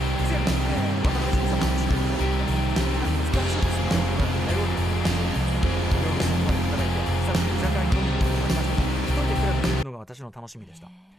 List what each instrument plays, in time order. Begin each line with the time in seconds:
Already playing: picked electric bass C2, overdriven electric guitar C3 D#3 G3 C4 G4
0.19 picked electric bass C2, open hi-hat
0.47 picked electric bass C2, overdriven electric guitar C3 D#3 G3 C4 G4, snare, open hi-hat, tambourine
0.77 picked electric bass G2, open hi-hat
1.03 picked electric bass C2, overdriven electric guitar C3 D#3 G3 C4 G4, kick, open hi-hat
1.19 snare
1.33 picked electric bass C2, kick, open hi-hat
1.48 snare
1.61 picked electric bass C2, snare, open hi-hat, tambourine
1.91 picked electric bass C2, overdriven electric guitar C3 D#3 G3 C4 G4, kick, open hi-hat
2.18 picked electric bass C2, overdriven electric guitar C3 D#3 G3 C4 G4, open hi-hat
2.48 picked electric bass C2, open hi-hat
2.75 picked electric bass C2, overdriven electric guitar C3 D#3 G3 C4 G4, snare, open hi-hat, tambourine
3.05 picked electric bass D#2, open hi-hat
3.33 picked electric bass F1, overdriven electric guitar F2 C3 F3 G#3 C4 F4 G#4, kick, crash
3.62 picked electric bass F1, kick, open hi-hat
3.91 picked electric bass F1, snare, open hi-hat, tambourine
4.19 picked electric bass F1, overdriven electric guitar F3 G#3 C4 F4, kick, open hi-hat
4.47 picked electric bass F1, overdriven electric guitar F2 C3 F3 G#3 C4 G#4, open hi-hat
4.77 picked electric bass F1, open hi-hat
5.04 picked electric bass F1, overdriven electric guitar F3 G#3 C4 F4, snare, open hi-hat, tambourine
5.34 picked electric bass C2, open hi-hat
5.62 picked electric bass F1, overdriven electric guitar F2 C3 F3 G#3 C4 G#4, kick, open hi-hat
5.66 overdriven electric guitar F4
5.91 picked electric bass F1, kick, open hi-hat
6.20 picked electric bass F1, snare, open hi-hat, tambourine
6.49 picked electric bass F1, overdriven electric guitar F3 G#3 C4 F4, kick, open hi-hat
6.77 picked electric bass F1, overdriven electric guitar F2 C3 F3 G#3 C4 G#4, open hi-hat
7.06 picked electric bass F1, open hi-hat
7.35 picked electric bass F1, overdriven electric guitar F3 G#3 C4 F4, snare, open hi-hat, tambourine
7.63 picked electric bass D2, open hi-hat
7.91 picked electric bass C2, overdriven electric guitar C3 D#3 G3 C4 G4, kick, crash
8.21 picked electric bass C2, kick, open hi-hat
8.35 snare
8.50 picked electric bass C2, snare, open hi-hat, tambourine
8.78 picked electric bass C2, overdriven electric guitar C3 D#3 G3 C4 G4, kick, open hi-hat
9.06 picked electric bass C2, overdriven electric guitar C3 D#3 G3 C4 G4, open hi-hat
9.35 picked electric bass C2, open hi-hat
9.64 picked electric bass C2, overdriven electric guitar C3 D#3 G3 C4 G4, snare, open hi-hat, tambourine